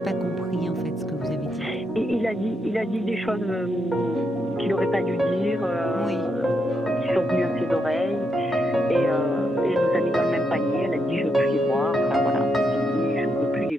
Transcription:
0.00 1.19 D#2 medium
0.00 0.33 F#3 soft
0.00 0.11 A#3 soft
0.00 0.55 D#4 soft
0.00 1.26 G#4 medium
0.00 1.26 A#4 medium
0.00 1.23 C#5 medium
0.11 0.47 A#3 soft
0.33 0.69 F#3 soft
0.55 0.91 D#4 soft
0.77 1.14 A#3 soft
1.00 1.37 F#3 soft
1.21 3.89 D#2 soft
1.21 2.58 D#5 medium
1.46 1.82 A#3 soft
1.67 2.04 F#3 soft
1.89 2.26 D#4 soft
2.13 2.50 A#3 soft
2.35 3.01 F#3 soft
2.81 3.18 A#3 soft
3.03 3.40 F#3 soft
3.25 3.63 D#4 soft
3.49 3.85 A#3 soft
3.72 3.94 F#3 soft
3.92 6.41 A#2 soft
3.92 4.56 A#4 medium
4.15 4.48 C#4 soft
4.35 4.69 A#3 soft
4.56 4.90 F4 soft
4.56 4.77 G#4 medium
4.78 5.12 C#4 soft
4.78 5.20 A#4 medium
5.00 5.61 A#3 soft
5.19 6.45 C#5 medium
5.41 5.75 C#4 soft
5.62 5.96 A#3 soft
5.83 6.16 F4 soft
6.03 6.37 C#4 soft
6.25 6.58 A#3 soft
6.44 8.90 A#2 soft
6.44 6.86 C5 medium
6.65 6.99 C#4 soft
6.86 7.21 A#3 soft
6.86 7.08 D#5 medium
7.08 7.42 F4 soft
7.08 7.29 C#5 medium
7.29 7.63 C#4 soft
7.29 7.71 D#5 medium
7.50 8.12 A#3 soft
7.70 8.32 C#5 medium
7.93 8.25 C#4 soft
8.13 8.45 A#3 soft
8.33 8.65 F4 soft
8.33 8.53 F5 medium
8.52 8.86 C#4 soft
8.52 8.73 D#5 medium
8.74 8.94 A#3 soft
8.74 8.94 C#5 medium
8.95 11.34 C#3 medium
8.95 9.55 C5 medium
9.16 9.48 C#4 soft
9.38 9.68 G#3 soft
9.57 9.88 F4 soft
9.57 9.76 A#4 medium
9.76 10.08 C#4 soft
9.76 10.15 C5 medium
9.97 10.53 G#3 soft
10.14 11.36 D#5 medium
10.35 10.67 C#4 medium
10.55 10.87 G#3 soft
10.74 11.07 F4 soft
10.94 11.28 C#4 soft
11.16 11.49 G#3 soft
11.35 13.70 C#3 medium
11.35 11.96 C#5 loud
11.56 11.88 C#4 soft
11.74 12.08 G#3 soft
11.94 12.28 F4 soft
11.94 12.15 D#5 medium
12.14 12.48 C#4 medium
12.14 12.55 F5 loud
12.36 12.96 G#3 soft
12.55 13.70 D#5 loud
12.76 13.08 C#4 medium
12.98 13.29 G#3 soft
13.17 13.49 F4 medium
13.36 13.68 C#4 medium
13.56 13.70 G#3 medium

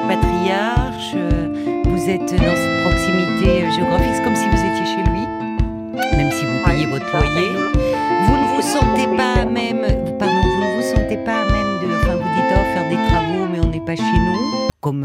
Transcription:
0.00 0.18 A2 medium
0.00 2.39 A3 medium
0.00 0.21 C4 medium
0.00 0.22 E4 medium
0.00 1.08 A4 medium
0.21 0.72 D3 medium
0.21 1.65 F4 medium
0.21 kick medium
0.76 1.26 D3 medium
0.76 kick medium
1.13 2.19 D4 medium
1.30 1.80 D3 medium
1.30 kick medium
1.66 1.84 F4 medium
1.84 2.35 D3 medium
1.84 2.37 F4 medium
1.84 kick medium
2.20 2.36 D4 medium
2.38 2.88 A2 medium
2.38 4.51 E3 medium
2.38 3.27 A3 medium
2.38 3.80 C4 medium
2.38 3.98 E4 medium
2.38 3.43 E5 loud
2.38 kick medium
2.90 3.41 A2 medium
2.90 kick medium
3.28 4.33 A3 medium
3.45 3.95 A2 medium
3.45 3.63 C5 medium
3.45 kick medium
3.64 3.79 A4 medium
3.80 4.51 C4 medium
3.80 5.38 A4 loud
3.99 4.49 A2 medium
3.99 4.51 E4 medium
3.99 kick medium
4.33 5.40 A3 medium
4.52 5.03 A2 medium
4.52 6.11 E4 medium
4.52 kick medium
5.05 5.56 A2 medium
5.05 kick medium
5.40 6.47 A3 medium
5.58 6.09 A2 medium
5.58 kick medium
5.93 6.65 C4 medium
5.98 6.33 G5 medium
6.11 6.63 A2 medium
6.11 6.67 E4 medium
6.11 kick medium
6.31 7.01 E5 medium
6.48 8.81 A3 medium
6.66 7.17 D3 medium
6.66 8.09 F4 medium
6.66 kick medium
7.03 7.55 D5 medium
7.21 7.71 D3 medium
7.21 kick medium
7.56 8.61 D4 medium
7.56 7.74 D5 medium
7.74 8.25 D3 medium
7.74 7.95 C5 loud
7.74 kick medium
7.93 8.63 A4 loud
8.10 8.27 F4 medium
8.27 8.78 D3 medium
8.27 8.80 F4 medium
8.27 kick medium
8.63 8.80 D4 medium
8.63 9.17 A4 loud
8.81 9.31 D#3 medium
8.81 11.84 A3 medium
8.81 9.70 C4 medium
8.81 10.22 F#4 medium
8.81 kick medium
9.35 9.85 D#3 medium
9.35 kick medium
9.70 10.78 C4 medium
9.88 10.38 D#3 medium
9.88 kick medium
10.24 10.43 F#4 medium
10.24 10.63 A5 loud
10.43 10.93 D#3 medium
10.43 10.95 F#4 medium
10.43 kick medium
10.61 10.96 D#5 medium
10.78 12.37 C4 medium
10.96 11.46 A2 medium
10.96 12.56 E4 medium
10.96 kick medium
11.33 11.84 D5 medium
11.49 11.99 A2 medium
11.49 kick medium
11.84 12.90 A3 medium
11.84 12.07 D5 medium
12.03 12.52 A2 medium
12.03 12.22 C5 medium
12.03 kick medium
12.22 12.91 A4 loud
12.37 13.07 C4 medium
12.56 13.06 A2 medium
12.56 13.11 E4 medium
12.56 kick medium
12.91 13.08 A3 medium
12.91 13.45 A4 loud
13.09 13.60 A2 medium
13.09 14.70 E4 medium
13.09 kick medium
13.63 14.12 A2 medium
13.63 kick medium
13.99 14.70 A3 medium
13.99 14.36 A5 medium
14.16 14.66 A2 medium
14.16 kick medium
14.35 14.70 C6 medium
14.52 14.70 C4 medium

